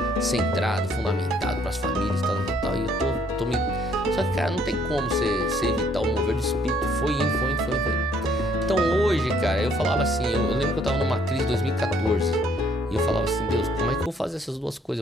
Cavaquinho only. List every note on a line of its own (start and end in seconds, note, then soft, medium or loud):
0.00 0.40 D5 medium
0.39 0.76 E5 loud
0.77 0.82 E5 medium
0.90 1.28 F#5 loud
1.31 1.36 G#5 medium
1.42 1.84 F#5 medium
1.83 1.95 C#5 medium
1.95 2.20 D#5 medium
2.23 2.47 D#5 medium
2.48 2.85 E5 medium
2.88 3.00 D5 medium
3.00 3.53 E5 medium
3.53 3.90 F#5 medium
3.93 4.04 G#4 medium
4.05 4.54 A4 medium
4.58 4.97 B4 medium
4.98 5.10 C#5 medium
5.10 5.23 D5 medium
5.26 5.50 D5 medium
5.51 5.63 C#5 medium
5.64 5.77 C#5 medium
5.78 5.85 B4 medium
6.04 6.09 A4 medium
6.17 6.65 B4 medium
6.68 7.05 C#5 medium
7.07 7.21 C#5 medium
7.20 7.57 D5 medium
7.59 7.64 E5 medium
7.72 8.09 D5 medium
8.13 8.18 B4 medium
8.25 8.80 C#5 medium
8.77 9.14 D#5 medium
9.18 9.30 D#5 medium
9.30 9.67 E5 medium
9.71 9.82 F#5 medium
9.85 10.24 F5 medium
10.24 10.34 B4 medium
10.35 10.59 C#5 medium
10.62 10.69 D5 medium
10.88 11.26 E5 medium
11.27 11.39 E5 medium
11.39 11.79 F#5 medium
11.79 11.92 G#5 medium
11.92 12.33 F#5 medium
12.33 12.44 A4 medium
12.44 12.93 B4 medium
12.98 13.25 C#5 medium
13.27 13.50 A4 medium
13.52 13.78 A4 medium
13.79 14.02 C#5 medium
14.02 14.06 B4 medium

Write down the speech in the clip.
centrado, fundamentado para as famílias, tal, tal, tal. E eu tô, tô me. Só que, cara, não tem como você evitar o mover do espírito. Foi indo, foi indo, foi indo, foi indo. Então hoje, cara, eu falava assim, eu, eu lembro que eu tava numa crise em 2014. E eu falava assim, Deus, como é que eu vou fazer essas duas coisas?